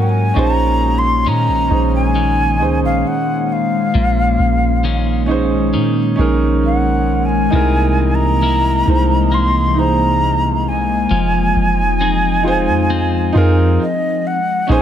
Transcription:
Already playing: G#2 F#3 A#3 C#4 D#4 F#4 A#4 G#5 C#6
0.02 G5
0.09 G#5
0.34 A#1 A#2 G#3 A#3 C#4 D#4 G#4
0.38 C5 A#5
0.98 C6
1.26 A#2 D#3 G#3 C#4 A#5
1.48 A#1
1.68 A#1 C#4 D#4 G#4
1.73 C5
1.95 G#5
2.15 D#3
2.58 C#2 C#4 D#4 G#4
2.62 C5
2.83 A#1 F5
3.07 F#5
3.52 F5
3.95 A#1 A#2
4.39 A#1
4.84 D#3 G#3 C#4
5.26 C#4 D#4 G#4
5.31 C5
5.74 A#2 D#3
6.16 A#1 C#4 D#4 G#4
6.21 A#4
6.65 F#5
7.25 G#5
7.50 C2 C3 E3 D#4 E4 G#4 D#5
7.55 A#4
8.15 A#5
8.42 A#3 E4 G#4
8.85 C2 D#4 E4 G#4
8.89 C5
9.32 A#3 C6
9.74 D#4 E4 G#4
9.79 C5 A#5
10.68 G#5
11.11 F1 F3 D#4
11.56 F1
12.01 C4 D#4 G#4
12.43 D#4 F4 G#4
12.48 C5
12.68 F2
12.90 C4
13.33 F2 D#4 F4 G#4
13.37 A#4
13.82 D#5
14.26 F#5
14.67 A#1 A#2 G#3 A#3 C#4 D#4 G#4
14.71 C5 G#5

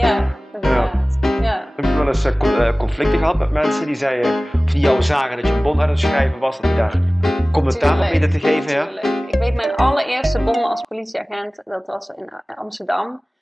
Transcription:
0.03 G3 C4 D#4 G4
0.19 C2
0.63 G1 G3 C4 D#4 A#4
0.94 C2
1.23 G3 C4 D#4 G4
1.39 A#1
1.83 G1 G3 C4 D#4 F4
2.14 G#1
2.43 G#3 C4 D#4 G#4
2.59 G1
3.03 G1 G#3 C4 D#4 G#4
3.34 G#1
3.63 G#3 C4 D#4 G#4
4.23 G#3 C4 D#4 G#4
4.54 D#2
4.83 G3 A#3 D#4 G4
4.99 D#2
5.43 A#1 G3 A#3 D#4 G4
5.74 D#2
6.03 G3 A#3 D#4 G4
6.19 D2
6.63 D#2 G3 A#3 D#4 G4
6.94 F2
7.23 G#3 C4 F4 G4
7.39 D#2
7.83 D#2 G#3 C4 F4 G4
8.14 F2
8.43 G#3 C4 F4 G4
9.03 G#3 C4 F4 G4
9.34 C2 C5
9.63 D#4 G4 D5
9.78 C2 C4 D#4 G4 D#5
10.23 G1 D#4 F4 D#5
10.38 C4 D#4 G4
10.54 F5

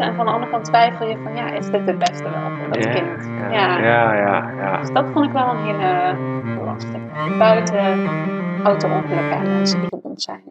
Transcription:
Already playing: F3
0.29 D3
0.61 D#3
0.79 F3
0.95 D#3
1.11 C3
1.26 D3
1.59 G3
1.91 F3
2.09 D3
2.23 D#3
2.56 D3
2.73 C3
2.88 D3
3.20 A#2
3.53 C3
3.86 D3
4.03 C3
4.19 A#2
4.50 C3
4.68 D3
4.83 C3
5.14 A#2
5.46 D#3
5.80 D3
6.12 C3
6.44 A#2
6.63 A2
6.78 A#2
7.11 D#3
7.28 G3
7.43 F3
7.75 G3
8.07 D#3
8.24 G3
8.39 F3
8.57 G3
8.72 D#3
9.05 D3
9.40 G3
9.72 F3

